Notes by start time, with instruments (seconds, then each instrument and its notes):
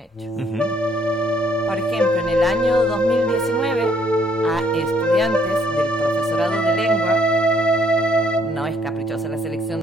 0.07 duduk A2
0.59 accordion D5
2.00 accordion C5
3.27 accordion A#4
3.83 accordion A4
4.55 accordion A#4
5.01 accordion C5
5.34 accordion D5
6.51 accordion E5